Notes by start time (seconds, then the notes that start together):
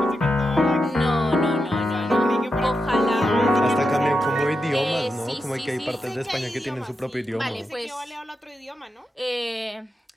0.21 C#2
0.57 E3 F#3 B3 C#4 D#4
0.95 D#2
1.32 E3 G3 B3 C#4 D#4
1.71 G#2
2.10 G#3 A#3 B3 C#4 F#4
2.52 A1
2.92 G3 A3 B3 C#4 F#4
3.22 G#2
3.28 G#3 A#3
3.37 B3
3.42 C#4
3.47 F#4
3.78 A#4
3.86 C#5
3.94 F#5
4.03 A#5
4.12 C#6
4.24 F#6
4.36 A#6